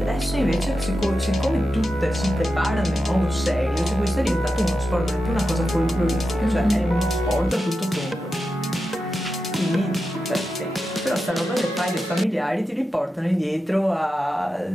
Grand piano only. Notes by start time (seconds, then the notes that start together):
1.03 C#5
1.84 B4
2.44 G#4
3.05 G#4
3.66 G#4
4.27 B4
5.08 A4
5.69 G#4
6.30 A4
6.90 B4
7.51 A4
8.32 G#4
8.93 F#4
9.54 E4
10.15 E4
10.76 C#5
11.57 C#5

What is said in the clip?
Adesso invece, sic- siccome tutte si preparano in modo serio, cioè questo è diventato uno sport, non è più una cosa folcloristica, cioè Mhm. è uno sport a tutto tondo. Quindi, cioè, sì. Però sta roba dei fai dei familiari ti riportano indietro a